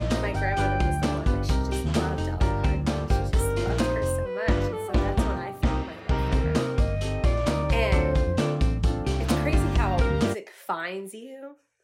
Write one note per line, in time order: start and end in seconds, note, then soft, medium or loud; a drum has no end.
0.00 0.29 A#1 medium
0.00 0.30 G2 medium
0.00 0.37 D#5 medium
0.00 snare soft
0.10 0.40 C4 medium
0.10 0.24 D#4 medium
0.10 0.40 D#4 medium
0.10 0.55 D#4 medium
0.10 0.24 G4 medium
0.10 0.40 G4 medium
0.10 0.40 A#4 medium
0.10 0.25 C5 medium
0.10 0.25 D#5 medium
0.10 snare loud
0.10 clap medium
0.10 closed hi-hat medium
0.10 tambourine loud
0.34 0.54 G1 medium
0.34 1.27 G5 medium
0.34 closed hi-hat medium
0.34 tambourine soft
0.56 0.77 G1 medium
0.56 1.23 G2 medium
0.56 0.86 D4 medium
0.56 0.86 F4 medium
0.56 0.72 G4 medium
0.56 0.86 G4 medium
0.56 0.86 B4 loud
0.56 closed hi-hat medium
0.56 tambourine soft
0.80 1.19 D2 medium
0.80 0.96 F4 medium
0.80 kick medium
0.80 closed hi-hat medium
0.80 tambourine medium
1.03 1.16 D4 medium
1.03 1.17 D4 medium
1.03 1.19 D4 medium
1.03 1.16 F4 medium
1.03 1.18 F4 medium
1.03 1.18 G4 medium
1.03 1.18 A4 medium
1.03 1.17 B4 medium
1.03 1.17 D5 medium
1.03 snare loud
1.03 clap medium
1.03 closed hi-hat medium
1.03 tambourine medium
1.26 1.46 G1 medium
1.26 1.42 B3 medium
1.26 1.40 D4 medium
1.26 1.41 F4 medium
1.26 1.41 G4 medium
1.26 1.41 B4 medium
1.26 kick medium
1.26 closed hi-hat medium
1.26 tambourine medium
1.49 1.78 C2 loud
1.49 2.14 C3 medium
1.49 1.78 C4 medium
1.49 1.78 D#4 medium
1.49 1.78 G4 medium
1.49 1.78 A#4 medium
1.49 kick medium
1.49 closed hi-hat loud
1.49 tambourine medium
1.71 1.87 G4 medium
1.71 closed hi-hat medium
1.71 tambourine medium
1.84 2.13 D#2 medium
1.84 snare soft
1.94 2.23 C4 medium
1.94 2.08 C4 medium
1.94 2.24 D#4 medium
1.94 2.24 G4 medium
1.94 2.08 G4 medium
1.94 2.24 A4 medium
1.94 2.09 A#4 medium
1.94 2.09 D#5 medium
1.94 snare loud
1.94 clap medium
1.94 closed hi-hat medium
1.94 tambourine medium
2.18 2.38 F1 medium
2.18 2.33 D#4 medium
2.18 closed hi-hat medium
2.18 tambourine soft
2.40 2.61 G1 loud
2.40 3.06 G2 medium
2.40 2.69 D4 loud
2.40 2.70 F4 loud
2.40 2.70 G4 loud
2.40 2.70 A#4 loud
2.40 kick loud
2.40 closed hi-hat medium
2.64 3.03 D2 medium
2.64 2.79 C4 medium
2.64 kick medium
2.64 closed hi-hat medium
2.64 tambourine medium
2.86 3.00 A#3 medium
2.86 3.01 D4 medium
2.86 3.02 F4 medium
2.86 3.01 F4 medium
2.86 3.02 G4 medium
2.86 3.01 G4 medium
2.86 3.02 A4 medium
2.86 3.01 D5 medium
2.86 snare loud
2.86 clap medium
2.86 closed hi-hat medium
2.86 tambourine medium
3.10 3.30 G1 medium
3.10 3.26 A#3 medium
3.10 3.25 D4 medium
3.10 3.25 F4 medium
3.10 3.21 G4 medium
3.10 3.25 G4 medium
3.10 3.25 C5 medium
3.10 kick medium
3.10 closed hi-hat medium
3.10 tambourine medium
3.33 3.62 G1 medium
3.33 3.98 G2 medium
3.33 3.62 C4 medium
3.33 3.62 D#4 medium
3.33 3.62 G4 medium
3.33 3.76 A#4 loud
3.33 3.62 A#4 medium
3.33 kick medium
3.33 closed hi-hat medium
3.33 tambourine medium
3.56 3.72 F4 medium
3.56 snare soft
3.56 closed hi-hat medium
3.56 tambourine medium
3.67 3.97 A#1 medium
3.67 snare soft
3.79 4.08 C4 medium
3.79 3.92 D#4 medium
3.79 4.23 D#4 medium
3.79 4.08 D#4 medium
3.79 3.92 G4 medium
3.79 4.08 G4 medium
3.79 4.27 C5 loud
3.79 3.93 C5 medium
3.79 4.08 C5 medium
3.79 3.93 D#5 medium
3.79 snare loud
3.79 clap medium
3.79 closed hi-hat medium
3.79 tambourine medium
4.02 4.21 F1 medium
4.02 closed hi-hat medium
4.02 tambourine soft
4.26 4.74 B4 loud
4.48 4.64 G1 medium
4.48 4.64 G2 medium
4.48 4.64 D4 medium
4.48 4.64 F4 loud
4.48 4.64 G4 medium
4.48 4.64 B4 medium
4.48 4.65 B4 medium
4.48 4.65 D5 medium
4.48 kick loud
4.48 snare loud
4.48 crash medium
4.73 4.90 A4 medium
4.89 4.97 F#4 medium
4.94 5.10 G1 medium
4.94 5.10 D4 loud
4.94 5.10 D4 medium
4.94 5.10 F4 medium
4.94 5.10 G4 medium
4.94 5.64 G4 medium
4.94 5.10 B4 loud
4.94 5.10 B4 medium
4.94 5.11 D5 loud
4.94 kick loud
4.94 snare medium
5.17 5.33 C2 loud
5.17 5.33 C3 medium
5.17 5.33 C4 medium
5.17 5.33 D#4 loud
5.17 5.33 D#4 medium
5.17 5.33 G4 loud
5.17 5.33 G4 medium
5.17 5.33 A#4 medium
5.17 5.34 A#4 loud
5.17 5.34 D#5 medium
5.17 kick loud
5.17 snare loud
5.63 5.79 C2 medium
5.63 5.79 C4 medium
5.63 5.79 D#4 medium
5.63 5.79 G4 medium
5.63 5.79 A#4 medium
5.63 5.80 D#5 medium
5.63 kick loud
5.63 snare medium
5.63 crash medium
6.09 6.38 C2 loud
6.09 6.75 C3 medium
6.09 6.38 C4 loud
6.09 6.38 D#4 loud
6.09 6.38 G4 loud
6.09 6.38 A#4 loud
6.09 kick loud
6.09 crash medium
6.32 6.48 C4 medium
6.32 6.82 A#4 medium
6.32 kick medium
6.32 closed hi-hat medium
6.32 tambourine medium
6.44 6.53 D#2 medium
6.55 6.75 C3 medium
6.55 6.84 C4 medium
6.55 6.68 D#4 medium
6.55 6.84 D#4 medium
6.55 6.68 G4 medium
6.55 6.84 G4 medium
6.55 6.69 A#4 medium
6.55 6.84 C5 medium
6.55 6.69 D#5 medium
6.55 snare loud
6.55 clap medium
6.55 closed hi-hat medium
6.55 tambourine medium
6.78 7.17 G1 medium
6.78 6.93 A#3 medium
6.78 7.27 D#5 loud
6.78 kick medium
6.78 closed hi-hat medium
6.78 tambourine medium
7.01 7.30 C4 medium
7.01 7.30 D#4 medium
7.01 7.30 G4 medium
7.01 7.30 A4 medium
7.01 closed hi-hat loud
7.01 tambourine medium
7.24 7.43 A#1 medium
7.24 7.39 F4 medium
7.24 7.73 D5 medium
7.24 kick medium
7.24 snare soft
7.24 closed hi-hat medium
7.24 tambourine medium
7.36 snare soft
7.46 7.66 D2 medium
7.46 7.75 C4 medium
7.46 7.60 D#4 medium
7.46 7.75 D#4 medium
7.46 7.90 D#4 medium
7.46 7.75 G4 medium
7.46 7.60 G4 medium
7.46 7.75 A#4 medium
7.46 7.60 A#4 medium
7.46 7.60 D#5 medium
7.46 snare loud
7.46 clap loud
7.46 closed hi-hat medium
7.46 tambourine loud
7.69 7.89 C2 medium
7.69 8.62 C5 medium
7.69 kick medium
7.69 closed hi-hat medium
7.69 tambourine soft
7.92 8.22 D2 loud
7.92 8.57 D3 medium
7.92 8.21 C4 medium
7.92 8.21 D4 medium
7.92 8.08 D4 medium
7.92 8.21 F4 medium
7.92 8.21 A4 loud
7.92 kick loud
7.92 closed hi-hat medium
7.92 tambourine soft
8.15 8.31 F4 medium
8.15 kick medium
8.15 closed hi-hat medium
8.15 tambourine medium
8.27 8.36 F2 medium
8.37 8.58 D3 loud
8.37 8.66 C4 medium
8.37 8.51 C4 medium
8.37 8.67 D4 medium
8.37 8.54 D4 medium
8.37 8.67 F4 medium
8.37 8.52 F4 medium
8.37 8.67 A4 medium
8.37 8.52 A4 medium
8.37 8.52 D5 medium
8.37 snare loud
8.37 clap medium
8.37 closed hi-hat medium
8.37 tambourine medium
8.61 9.00 A1 medium
8.61 8.76 C4 medium
8.61 kick medium
8.61 closed hi-hat medium
8.61 tambourine medium
8.83 9.12 C4 medium
8.83 9.13 D4 medium
8.83 9.13 F4 medium
8.83 9.13 A4 medium
8.83 kick loud
8.83 closed hi-hat loud
8.83 tambourine medium
9.06 9.26 C2 medium
9.06 9.22 G4 medium
9.06 snare soft
9.06 closed hi-hat medium
9.06 tambourine medium
9.19 snare soft
9.29 9.49 D2 medium
9.29 9.42 C4 medium
9.29 9.53 C4 medium
9.29 9.51 D4 medium
9.29 9.43 F4 medium
9.29 9.52 F4 medium
9.29 9.43 A4 medium
9.29 9.53 A4 medium
9.29 9.43 D5 medium
9.29 snare loud
9.29 clap loud
9.29 closed hi-hat medium
9.29 tambourine loud
9.52 10.01 G1 loud
9.52 10.18 G2 medium
9.52 9.58 A3 medium
9.52 10.08 D4 medium
9.52 9.68 F4 medium
9.52 10.08 F4 medium
9.52 10.08 G4 loud
9.52 kick medium
9.52 open hi-hat medium
9.52 tambourine soft
9.58 10.10 A#3 loud
9.75 10.35 G4 medium
9.75 10.35 F5 medium
9.75 10.35 A#5 loud
9.75 kick loud
9.75 closed hi-hat medium
9.98 10.14 C4 medium
9.98 10.35 A#4 medium
9.98 kick loud
9.98 closed hi-hat medium
9.98 tambourine medium
10.09 10.19 D2 medium
10.20 10.35 G2 medium
10.20 10.35 A#3 medium
10.20 10.34 A#3 medium
10.20 10.35 D4 medium
10.20 10.35 F4 medium
10.20 10.34 F4 medium
10.20 10.35 G4 medium
10.20 10.35 D5 medium
10.20 snare loud
10.20 clap medium
10.20 closed hi-hat medium
10.20 tambourine medium